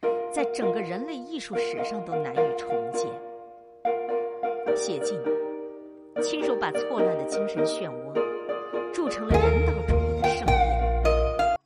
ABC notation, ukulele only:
X:1
M:4/4
L:1/8
Q:"Swing" 1/4=104
K:Eb
V:1 name="Ukulele"
[FBef] [FBf] [FBef]3 [FBf] [FBef] [FBf] | [FBdf] [FBf] [FBdf]3 [FBf] [FBdf] [FBf] | [EGBd] [EBd] [EGBd]3 [EBd] [EGBd] [EBd] | [EGBe] [EBe] [EGBe]2 [FABd] [FAd] [FABd] [FAd] |
[FBef]2 [FBef] [FBf] [FBef] [FBf] [FBef]2 |]